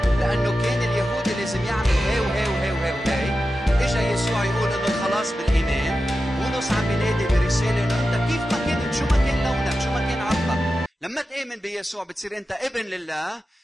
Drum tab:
CC |------|x-----|------|------|
RD |x-x-x-|--x-x-|x-x-x-|x-x-x-|
SD |----o-|----o-|----o-|----o-|
BD |o-----|o-----|o-----|o-----|

CC |------|------|
RD |x-x-x-|x-x-x-|
SD |----o-|----o-|
BD |o-----|o-----|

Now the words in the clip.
لأنه كان اليهودي لازم يعمل هاي وهاي وهاي وهاي وهاي. إجا يسوع يقول إنه الخلاص بالإيمان وبولس عم بينادي برسالة إنه أنت كيف ما كنت؟ شو ما كان لونك؟ شو ما كان عرقك؟ لما تآمن بيسوع بتصير أنت ابن لله